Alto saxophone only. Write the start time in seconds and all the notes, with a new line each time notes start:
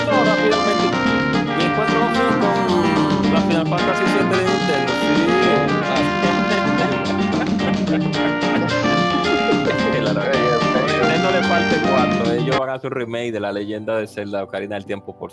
0.11 D4
0.52 F4
0.92 C4
1.35 A#3
1.47 A#3
3.80 G#3
4.33 G#3
4.47 A#3
4.88 D4
5.28 A#3
5.71 G#3
5.83 G3
8.18 D4
8.71 D4
8.85 F4
9.24 G#4
9.66 D4
10.32 D#4
10.87 G4
11.01 G4
11.41 A#4
11.83 F4
12.53 A#3